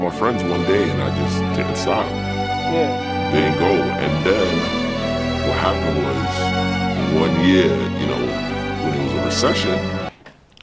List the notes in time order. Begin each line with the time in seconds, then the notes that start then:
0.07 F#1 F#2 A3 D4 F#4 A4 D5
0.57 B3
1.04 A3 C#4 F#4 A4 E5
1.26 D5
1.51 E5
1.76 G5
2.01 G1 G2 G3 B3 D4 B4 F#5
2.52 B3
3.01 F#1 F#2 D4 B4 G5
4.03 E1 E2 A3 C#4 E4 C#5 D5
4.53 B3
5.00 G3 B3 G4 E5
5.51 C#4
5.99 F#1 F#2 F#3 C#4 A#4 F#5
6.49 A#3
6.99 A#3 C#4 A#4 D5
7.50 C#5
8.00 G1 G2 B3 G4 D5
8.23 E5
8.48 G5
8.74 F#5
8.99 F#1 F#2 A3 D4 B4 E5
9.51 G3
10.03 E1 E2 E3 C#4 C#5 F#5